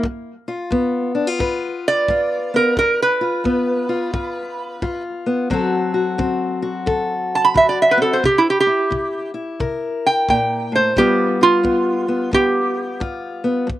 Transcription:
0.03 G2, kick
0.48 F4
0.70 G2 B3, kick
1.15 D4
1.27 F4
1.39 G2 B4, kick
1.88 D5
2.08 G2 F4, kick
2.54 B3 A#4
2.77 G2 A#4, kick
3.02 B4
3.21 F4
3.44 G2 B3, kick
3.89 F4
4.13 G2 F4, kick
4.82 G2 F4, kick
5.26 B3
5.50 D3 F#3 C4 F#4 A4, kick
5.94 F#4
6.18 D3 C4, kick
6.62 F#4
6.86 D3 A4, kick
7.35 A5
7.44 B5
7.54 D3 F#4 E5, kick
7.69 D5
7.82 E5
7.91 B4
7.97 C4
8.02 A4
8.13 C5
8.23 C3 G4, kick
8.38 E4
8.50 G4
8.60 G4
8.67 E4
8.90 C3, kick
9.34 E4
9.60 C3 A#4, kick
10.06 G5
10.29 A#2 G5, kick
10.72 A2 C5
10.96 G2 G3 B3 F4 G4, kick
11.41 F4
11.63 G2 B3, kick
12.08 B3
12.31 G2 B3 G4, kick
13.00 G2 F4, kick
13.44 B3
13.67 G2, kick

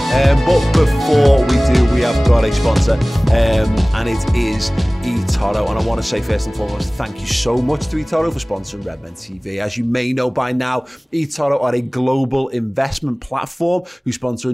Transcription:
Already playing: E3 B3 C#4 A4
0.00 A5
0.12 A1, closed hi-hat
0.24 A1, kick, closed hi-hat
0.37 closed hi-hat
0.49 A1, open hi-hat
0.62 A1, closed hi-hat
0.75 A2 G#5, kick, snare, clap, closed hi-hat
0.87 A1, closed hi-hat
1.00 F#5, open hi-hat
1.13 A2, closed hi-hat
1.25 C#2 G#3 G#4 E5, kick, closed hi-hat
1.38 closed hi-hat
1.50 C#2, clap, open hi-hat
1.63 C#2, closed hi-hat
1.75 C#2, kick, snare, clap, closed hi-hat
1.88 C#2, open hi-hat
2.01 open hi-hat
2.14 C#2, closed hi-hat
2.25 C#2, kick, closed hi-hat
2.39 closed hi-hat
2.51 G#1, open hi-hat
2.64 C#2, snare, closed hi-hat
2.76 G#1, kick, snare, clap, closed hi-hat, high tom
2.89 B1, closed hi-hat, high tom
3.01 open hi-hat, mid tom
3.14 G#1, closed hi-hat, mid tom
3.27 F#1 F#3 C#4 E4 A4, kick, closed hi-hat, impact
3.40 closed hi-hat
3.52 F#1, closed hi-hat
3.64 F#1, closed hi-hat
3.77 F#1, kick, snare, closed hi-hat
3.90 F#1, closed hi-hat
4.14 F#1, closed hi-hat
4.27 F#1, kick, closed hi-hat
4.40 closed hi-hat
4.53 F#1, closed hi-hat
4.66 F#1, closed hi-hat
4.78 F#2, kick, snare, closed hi-hat
4.90 F#1, closed hi-hat
5.04 closed hi-hat
5.16 F#2, closed hi-hat
5.28 B1 B3 A4, kick, closed hi-hat
5.41 closed hi-hat
5.54 B1, closed hi-hat
5.67 B1, closed hi-hat
5.79 B1, kick, snare, closed hi-hat
5.92 B1, closed hi-hat
6.17 B1, closed hi-hat
6.30 B1, kick, closed hi-hat
6.42 closed hi-hat
6.55 B1, closed hi-hat
6.67 B1, snare, closed hi-hat
6.80 F#1, kick, snare, closed hi-hat
6.93 B1, closed hi-hat
7.06 closed hi-hat
7.18 F#1, closed hi-hat
7.30 A1 A3 C#4 B4, kick, closed hi-hat
7.44 closed hi-hat
7.56 A1, closed hi-hat
7.68 A1, closed hi-hat
7.81 A1, kick, snare, closed hi-hat
7.93 A1, closed hi-hat
8.19 A1, closed hi-hat
8.31 A1, kick, closed hi-hat
8.45 closed hi-hat
8.56 A1, closed hi-hat
8.69 A1, closed hi-hat
8.82 A2, kick, snare, closed hi-hat
8.94 A1, closed hi-hat
9.06 closed hi-hat
9.19 A2, closed hi-hat
9.32 C#2 G#3 C#5, kick, closed hi-hat
9.44 closed hi-hat
9.57 C#2, closed hi-hat
9.70 C#2, closed hi-hat
9.82 C#2, kick, snare, closed hi-hat
9.95 C#2, closed hi-hat
10.08 closed hi-hat
10.20 C#2, closed hi-hat
10.32 G#1, kick, closed hi-hat
10.45 closed hi-hat
10.58 C#2, closed hi-hat
10.71 C#2, snare, closed hi-hat
10.83 C#2, kick, snare, closed hi-hat
10.96 G#1, closed hi-hat
11.09 closed hi-hat
11.21 C#2, closed hi-hat

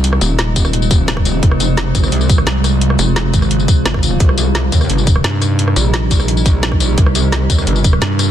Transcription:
Already playing: C2 C3 F3 G#3 D#4
0.04 closed hi-hat
0.13 cross-stick
0.21 D#1, closed hi-hat, tambourine
0.39 snare, closed hi-hat
0.56 kick, closed hi-hat, tambourine
0.65 cross-stick, tambourine
0.73 closed hi-hat
0.82 tambourine
0.91 kick, closed hi-hat, tambourine
1.08 snare, closed hi-hat
1.17 kick, cross-stick
1.25 closed hi-hat, tambourine
1.43 F1 F4, kick, closed hi-hat
1.51 cross-stick
1.60 closed hi-hat, tambourine
1.77 snare, closed hi-hat
1.95 G#1, kick, closed hi-hat, tambourine
2.03 cross-stick, tambourine
2.12 C2, closed hi-hat
2.21 tambourine
2.29 kick, closed hi-hat, tambourine
2.38 cross-stick
2.47 C2, snare, closed hi-hat
2.64 cross-stick, closed hi-hat, tambourine
2.81 closed hi-hat
2.90 cross-stick
2.99 F1, closed hi-hat, tambourine
3.16 snare, closed hi-hat
3.34 G#1, kick, closed hi-hat, tambourine
3.42 cross-stick, tambourine
3.51 closed hi-hat
3.60 tambourine
3.68 kick, closed hi-hat, tambourine
3.86 G#1, snare, closed hi-hat
3.94 kick, cross-stick
4.03 closed hi-hat, tambourine
4.20 C2 D#3 G3 D#4, kick, closed hi-hat
4.29 cross-stick
4.38 closed hi-hat, tambourine
4.55 snare, closed hi-hat
4.72 D#2, kick, closed hi-hat, tambourine
4.81 cross-stick, tambourine
4.90 G1, closed hi-hat
4.98 tambourine
5.07 kick, closed hi-hat, tambourine
5.16 cross-stick
5.24 G2, snare, closed hi-hat
5.42 cross-stick, closed hi-hat, tambourine
5.59 closed hi-hat
5.68 cross-stick
5.76 A#1, closed hi-hat, tambourine
5.94 snare, closed hi-hat
6.11 kick, closed hi-hat, tambourine
6.20 cross-stick, tambourine
6.28 closed hi-hat
6.37 tambourine
6.46 kick, closed hi-hat, tambourine
6.63 snare, closed hi-hat
6.72 kick, cross-stick
6.80 closed hi-hat, tambourine
6.98 C2 F4, kick, closed hi-hat
7.06 cross-stick
7.15 closed hi-hat, tambourine
7.32 snare, closed hi-hat
7.50 D#2, kick, closed hi-hat, tambourine
7.58 cross-stick, tambourine
7.67 G1, closed hi-hat
7.76 tambourine
7.84 kick, closed hi-hat, tambourine
7.93 cross-stick
8.02 G2, snare, closed hi-hat
8.19 cross-stick, closed hi-hat, tambourine

